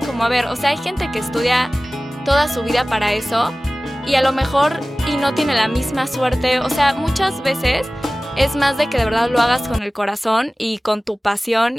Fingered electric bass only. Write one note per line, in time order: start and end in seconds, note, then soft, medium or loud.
0.01 0.52 B1 medium
0.58 0.75 G#2 medium
0.77 0.86 E3 medium
0.97 1.05 D2 loud
1.17 1.42 D2 medium
1.45 1.62 E2 medium
1.74 1.82 E2 medium
1.92 2.26 C#3 medium
2.31 2.48 E2 loud
2.50 2.67 E2 medium
2.68 3.19 B1 loud
3.26 3.43 G#2 medium
3.45 3.54 E3 medium
3.64 3.73 D2 loud
3.84 4.09 D2 medium
4.12 4.29 E2 loud
4.41 4.50 E2 medium
4.59 4.93 C#3 medium
4.99 5.16 B2 loud
5.27 5.44 A2 medium
5.46 5.54 F#2 loud
5.65 5.90 D#3 medium
5.94 6.03 D#3 medium
6.13 6.30 B2 medium
6.33 6.49 E2 loud
6.61 6.77 D2 medium
6.78 6.87 B1 loud
6.98 7.24 G#2 medium
7.27 7.36 G#2 medium
7.46 7.63 E3 medium
7.65 7.82 A1 loud
7.93 8.10 F#1 medium
8.12 8.21 E2 loud
8.31 8.57 C#2 medium
8.59 8.68 C#2 medium
8.78 8.96 A2 medium
8.98 9.15 E1 loud
9.27 9.44 D2 medium
9.46 9.54 B1 loud
9.65 9.78 G#1 medium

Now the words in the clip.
como, a ver, o sea, hay gente que estudia toda su vida para eso y a lo mejor y no tiene la misma suerte, o sea, muchas veces es más de que de verdad lo hagas con el corazón y con tu pasión